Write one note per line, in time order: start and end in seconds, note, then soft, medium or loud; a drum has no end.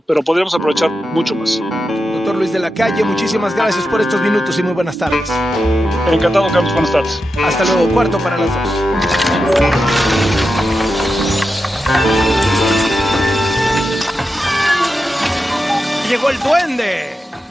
0.56 0.72 F#2 medium
0.56 1.69 G2 soft
0.56 1.09 D3 soft
0.56 1.69 F#3 soft
0.56 1.12 A3 soft
0.56 1.69 B3 soft
0.75 1.00 G2 medium
1.03 1.32 B2 medium
1.11 1.68 D3 soft
1.11 1.68 E3 soft
1.11 1.69 G3 soft
1.11 1.68 A3 soft
1.31 1.62 A2 medium
1.61 1.70 G2 medium
1.68 2.82 C2 soft
1.68 1.85 B2 medium
1.68 2.77 C3 soft
1.68 2.82 E3 soft
1.68 2.82 A3 soft
1.68 2.82 D4 medium
1.88 2.68 A2 medium
2.24 2.81 D3 soft
2.24 2.81 G3 soft
2.24 2.82 C4 soft
2.24 2.82 E4 soft
2.76 3.92 F2 medium
2.76 3.93 C3 medium
2.81 3.94 D#3 soft
2.81 3.95 G3 soft
2.85 2.99 F2 medium
2.85 3.96 A3 soft
2.85 3.97 D4 medium
3.01 3.33 G2 medium
3.31 3.45 B2 medium
3.44 3.58 C3 medium
3.59 3.64 D#3 medium
3.71 3.88 F3 medium
3.87 5.05 D2 soft
3.87 4.81 C3 medium
3.93 5.07 D3 soft
3.93 4.50 E3 soft
3.98 4.50 F#3 soft
3.98 5.11 C4 medium
4.51 5.08 E3 soft
4.51 5.08 F#3 soft
4.51 5.08 A3 soft
4.51 4.92 D4 soft
4.66 4.85 F#4 soft
4.80 5.00 E4 soft
4.94 5.13 D4 soft
5.06 5.49 G1 medium
5.06 5.17 D4 medium
5.06 kick soft
5.06 ride soft
5.12 5.19 D3 loud
5.28 5.58 B2 loud
5.28 5.56 B3 medium
5.35 hi-hat pedal medium
5.35 ride medium
5.52 5.83 A3 medium
5.52 muted upright bass stroke soft
5.52 snare medium
5.52 ride medium
5.57 5.87 A2 medium
5.64 6.18 D2 medium
5.82 5.99 G2 medium
5.82 5.95 G3 medium
5.91 6.12 B3 medium
5.91 hi-hat pedal soft
5.91 ride medium
5.97 6.16 B2 medium
6.09 6.37 A3 medium
6.09 ride soft
6.14 6.40 A2 medium
6.20 6.46 B1 medium
6.20 kick soft
6.20 ride medium
6.38 7.18 G3 medium
6.43 7.21 G2 medium
6.48 6.75 A1 medium
6.48 6.90 F3 medium
6.48 6.90 A3 soft
6.48 6.91 B3 soft
6.48 6.91 D4 medium
6.48 hi-hat pedal medium
6.48 ride medium
6.65 ride soft
6.77 7.19 D2 medium
6.77 kick soft
6.77 ride medium
7.05 snare soft
7.05 hi-hat pedal soft
7.05 ride medium
7.22 muted upright bass stroke soft
7.22 kick medium
7.22 ride soft
7.34 7.87 G1 medium
7.34 7.53 D4 medium
7.34 kick soft
7.34 ride medium
7.38 7.55 D3 loud
7.50 7.83 B2 medium
7.50 7.80 B3 medium
7.50 snare medium
7.50 ride medium
7.62 8.04 F3 medium
7.62 8.04 A3 soft
7.62 8.04 B3 medium
7.62 8.04 D4 medium
7.62 hi-hat pedal medium
7.78 8.11 A2 medium
7.78 8.10 A3 medium
7.78 ride soft
7.90 8.44 B1 medium
7.90 kick soft
7.90 ride soft
8.08 8.24 G2 medium
8.08 8.22 G3 medium
8.19 8.37 F2 medium
8.19 8.36 F3 medium
8.19 hi-hat pedal medium
8.19 ride medium
8.37 8.50 A2 medium
8.37 8.50 A3 medium
8.47 9.00 G1 medium
8.47 8.67 B2 medium
8.47 8.66 B3 medium
8.47 kick soft
8.47 ride medium
8.64 8.95 G2 medium
8.64 8.94 G3 medium
8.64 snare soft
8.75 hi-hat pedal medium
8.75 ride medium
8.92 9.49 F2 medium
8.92 9.48 F3 medium
9.03 9.57 D2 medium
9.03 kick soft
9.03 ride medium
9.30 9.46 F3 soft
9.30 9.46 A3 soft
9.30 9.46 B3 soft
9.30 9.47 D4 medium
9.30 hi-hat pedal soft
9.30 ride medium
9.58 10.12 C2 medium
9.58 9.68 D3 medium
9.58 9.67 D4 medium
9.58 kick soft
9.58 ride soft
9.75 10.03 A#2 medium
9.75 10.02 A#3 medium
9.75 snare medium
9.75 ride medium
9.87 hi-hat pedal medium
10.03 10.36 A2 medium
10.03 10.31 A3 medium
10.03 ride soft
10.15 10.69 G2 medium
10.15 10.57 E3 medium
10.15 10.57 G3 soft
10.15 10.58 A#3 medium
10.15 10.58 D4 medium
10.15 kick soft
10.15 snare soft
10.15 ride medium
10.30 10.41 G3 medium
10.30 kick soft
10.30 ride soft
10.34 10.45 G2 medium
10.42 10.60 A#3 medium
10.42 hi-hat pedal soft
10.42 ride medium
10.46 10.63 A#2 medium
10.59 10.91 A2 medium
10.59 10.90 A3 medium
10.59 ride soft
10.71 11.14 E2 medium
10.71 kick soft
10.71 ride medium
10.88 11.46 G2 medium
10.88 11.46 G3 medium
11.00 hi-hat pedal soft
11.00 ride medium
11.17 11.28 E3 medium
11.17 11.28 G3 medium
11.17 11.28 A#3 medium
11.17 11.28 D4 medium
11.17 muted upright bass stroke soft
11.17 ride soft
11.28 11.70 G2 medium
11.28 kick soft
11.28 ride soft
11.57 hi-hat pedal soft
11.57 ride medium
11.74 11.84 C#2 medium
11.74 ride soft
11.85 12.38 C2 medium
11.85 12.02 C3 loud
11.85 12.01 C4 medium
11.85 kick soft
11.85 ride medium
12.03 12.29 A2 loud
12.03 12.13 E3 medium
12.03 12.13 G3 medium
12.03 12.28 A3 medium
12.03 12.13 A#3 medium
12.03 12.13 D4 medium
12.14 hi-hat pedal medium
12.14 ride medium
12.31 12.47 G2 medium
12.31 12.45 G3 medium
12.31 ride soft
12.42 12.84 G2 medium
12.42 12.60 A#2 medium
12.42 12.59 A#3 medium
12.42 kick soft
12.42 ride soft
12.59 12.85 A2 medium
12.59 12.85 A3 medium
12.59 snare medium
12.59 ride medium
12.71 hi-hat pedal soft
12.86 13.80 G2 medium
12.86 13.79 G3 medium
12.86 muted upright bass stroke soft
12.86 ride soft
12.99 13.52 G2 medium
12.99 kick soft
12.99 ride medium
13.27 hi-hat pedal medium
13.27 ride medium
13.44 ride soft
13.55 13.96 B2 medium
13.55 kick soft
13.55 ride medium
13.72 14.02 F3 medium
13.72 14.02 A3 medium
13.72 14.02 B3 medium
13.72 14.02 D4 medium
13.83 hi-hat pedal medium
13.83 ride medium
13.98 ride soft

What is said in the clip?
Pero podríamos aprovechar mucho más. Doctor Luis de la Calle, muchísimas gracias por estos minutos y muy buenas tardes. Encantado, Carlos. Buenas tardes. Hasta luego. Cuarto para las dos. Llegó el duende.